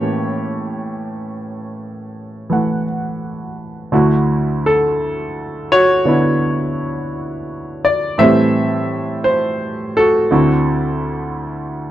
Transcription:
0.00 3.89 A2 soft
0.00 2.48 E3 soft
0.00 3.92 A#3 soft
0.00 3.93 C#4 soft
0.00 3.95 G4 soft
0.00 2.82 C#5 medium
2.50 3.92 E3 soft
2.50 3.91 A3 soft
2.50 3.93 F#5 soft
3.92 8.18 D2 soft
3.92 6.04 D3 soft
3.92 8.18 A3 soft
3.92 6.07 E4 soft
3.92 5.71 F#4 soft
4.66 5.75 A4 medium
5.72 7.80 F#4 medium
5.72 7.90 C#5 medium
6.05 8.18 D3 soft
6.05 8.18 B3 soft
6.05 8.18 D4 soft
6.05 8.19 E4 soft
7.85 8.20 D5 medium
8.18 10.30 A2 soft
8.18 10.31 E3 soft
8.18 10.31 A3 soft
8.18 10.30 C4 soft
8.18 9.23 C5 medium
8.18 9.21 E5 medium
8.22 10.33 G3 soft
9.24 9.98 C5 medium
9.97 10.31 F#4 soft
9.97 11.91 A4 medium
10.31 11.91 D2 soft
10.31 11.91 D3 soft
10.31 11.91 C4 soft
10.31 11.91 E4 soft
10.31 11.91 F#4 soft

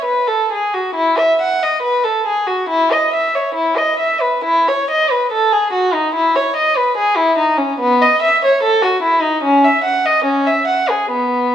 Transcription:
0.04 0.26 B4 soft
0.27 0.50 A4 soft
0.52 0.73 G#4 soft
0.74 0.95 F#4 soft
0.94 1.16 E4 medium
1.18 1.39 E5 soft
1.41 1.60 F#5 soft
1.63 1.82 D#5 soft
1.82 2.02 B4 soft
2.03 2.25 A4 soft
2.26 2.47 G#4 soft
2.47 2.68 F#4 soft
2.69 2.89 E4 medium
2.92 3.12 D#5 soft
3.14 3.33 E5 soft
3.35 3.55 C#5 soft
3.54 3.75 E4 medium
3.77 3.98 D#5 soft
3.99 4.20 E5 soft
4.21 4.43 B4 soft
4.44 4.65 E4 medium
4.68 4.88 C#5 medium
4.90 5.09 D#5 medium
5.11 5.30 B4 soft
5.32 5.50 A4 medium
5.52 5.72 G#4 medium
5.72 5.92 F#4 medium
5.94 6.13 D#4 soft
6.14 6.33 E4 medium
6.36 6.55 C#5 medium
6.56 6.75 D#5 medium
6.77 6.96 B4 medium
6.97 7.16 G#4 medium
7.16 7.37 E4 medium
7.38 7.57 D#4 medium
7.58 7.78 C#4 medium
7.80 7.98 B3 medium
8.02 8.20 D#5 medium
8.22 8.40 E5 medium
8.44 8.62 C#5 medium
8.62 8.81 A4 medium
8.82 9.01 F#4 medium
9.02 9.21 E4 medium
9.22 9.41 D#4 medium
9.43 9.62 C#4 medium
9.64 9.83 E5 medium
9.84 10.03 F#5 medium
10.06 10.25 D#5 medium
10.24 10.45 C#4 medium
10.46 10.68 E5 medium
10.67 10.89 F#5 medium
10.90 11.12 G#4 soft
11.11 11.54 B3 medium

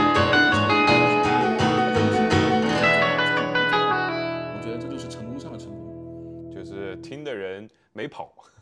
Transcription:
0.00 0.14 E3 soft
0.00 0.14 G#3 soft
0.00 0.14 D4 medium
0.00 0.15 E4 medium
0.00 0.15 G#4 loud
0.14 0.33 E2 medium
0.14 0.33 F#2 loud
0.14 0.33 B2 medium
0.14 0.33 E3 medium
0.14 0.33 G#3 medium
0.14 0.32 D4 loud
0.14 0.31 E4 medium
0.14 0.33 C#5 loud
0.32 0.50 E3 soft
0.32 0.51 G#3 medium
0.32 0.51 D4 medium
0.32 0.51 E4 medium
0.32 0.51 F#5 loud
0.32 muted upright bass stroke medium
0.51 0.69 G#2 medium
0.51 0.69 E3 medium
0.51 0.70 G#3 medium
0.51 0.69 D4 medium
0.51 0.69 E4 medium
0.51 0.69 C#5 loud
0.70 0.87 E3 soft
0.70 0.87 G#3 soft
0.70 0.87 D4 soft
0.70 0.88 E4 medium
0.70 0.86 G#4 medium
0.70 muted upright bass stroke medium
0.87 1.05 E2 medium
0.87 1.05 A#2 loud
0.87 1.05 B2 medium
0.87 1.06 E3 medium
0.87 1.06 G#3 medium
0.87 1.05 D4 medium
0.87 1.04 E4 medium
0.87 1.57 G#4 loud
1.06 1.23 E3 soft
1.06 1.24 G#3 soft
1.06 1.24 D4 soft
1.06 1.23 E4 medium
1.06 muted upright bass stroke medium
1.23 1.41 B2 medium
1.23 1.41 D#3 medium
1.23 1.42 A3 medium
1.23 1.41 B3 medium
1.23 1.40 F#4 medium
1.41 1.58 A3 medium
1.41 1.59 B3 medium
1.41 1.59 F#4 medium
1.41 muted upright bass stroke medium
1.58 1.77 A2 loud
1.58 1.77 B2 medium
1.58 1.77 D#3 medium
1.58 1.77 A3 loud
1.58 1.77 B3 medium
1.58 1.76 F#4 loud
1.77 1.95 A3 soft
1.77 1.95 B3 medium
1.77 1.95 F#4 medium
1.77 muted upright bass stroke medium
1.95 2.13 G#2 medium
1.95 2.13 D#3 medium
1.95 2.13 A3 medium
1.95 2.13 B3 medium
1.95 2.12 F#4 medium
2.13 2.30 A3 soft
2.13 2.31 B3 medium
2.13 2.31 F#4 medium
2.13 muted upright bass stroke medium
2.30 2.49 F#2 loud
2.30 2.48 B2 medium
2.30 2.49 D#3 medium
2.30 2.49 A3 loud
2.30 2.49 B3 loud
2.30 2.48 F#4 loud
2.49 2.68 A3 medium
2.49 2.67 B3 medium
2.49 2.67 F#4 medium
2.49 muted upright bass stroke medium
2.62 7.01 E2 medium
2.62 7.03 B2 medium
2.67 7.00 E2 medium
2.67 7.05 E3 medium
2.73 7.07 G#3 medium
2.73 7.08 D4 medium
2.78 7.09 E4 loud
2.83 3.01 E5 loud
3.02 3.18 C#5 medium
3.19 3.37 B4 loud
3.37 3.55 C#5 medium
3.55 3.73 B4 medium
3.73 3.91 G#4 loud
3.91 4.09 F#4 medium
4.09 6.99 E4 medium

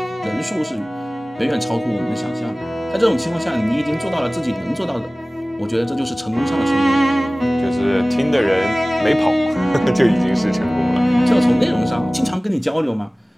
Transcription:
0.00 1.36 B2 soft
0.00 0.79 B3 soft
0.00 0.24 F#4 medium
0.23 1.40 G#3 soft
0.23 0.77 E4 medium
0.77 1.96 B3 soft
0.77 1.36 C#4 medium
1.35 2.66 B2 soft
1.35 2.58 D#4 medium
1.97 5.76 B3 soft
1.97 2.66 F#4 soft
2.58 6.35 E2 soft
2.58 5.72 E4 medium
3.25 4.52 G#3 soft
3.90 6.39 B2 soft
4.53 6.87 G#3 soft
5.16 9.06 E4 soft
5.77 8.46 B3 soft
6.33 9.60 E2 medium
6.33 7.42 C#4 loud
6.88 7.93 G#3 soft
7.41 9.60 B2 soft
7.41 8.46 B3 medium
7.94 8.99 G#3 soft
8.44 11.65 B3 soft
8.44 9.01 E4 medium
9.00 9.59 G#3 soft
9.00 9.54 D#4 medium
9.55 12.37 B1 medium
9.55 9.84 C#4 medium
9.82 10.11 A3 medium
10.08 11.15 D#3 soft
10.08 10.38 B3 medium
10.37 10.65 A3 medium
10.62 12.37 F#2 medium
10.62 12.18 B3 loud
11.16 12.37 D#3 medium
11.66 12.37 B3 soft
12.17 12.37 A3 soft

